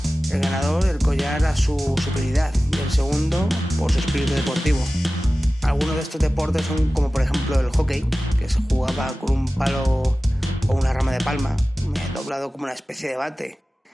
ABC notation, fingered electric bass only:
X:1
M:4/4
L:1/16
Q:1/4=156
K:Db
V:1 name="Fingered electric bass" clef=bass
E,,3 G,,3 F,,3 z E,,4 G,,,2- | G,,,3 G,,,3 A,,,3 z G,,,4 z2 | D,,3 F,,3 E,,3 z D,,4 z2 | D,,3 F,,3 E,,3 z D,,4 z2 |
D,,3 F,,3 E,,3 z D,,6 | G,,,3 B,,,3 A,,,3 z G,,,4 z2 | G,,,3 B,,,3 A,,,3 z G,,,4 G,,,2 | G,,,3 B,,,3 A,,,3 z G,,,4 z2 |]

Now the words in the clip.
El ganador el collar a su superioridad y el segundo por su espíritu deportivo. Algunos de estos deportes son como por ejemplo el hockey, que se jugaba con un palo o una rama de palma, eh, doblado como una especie de bate,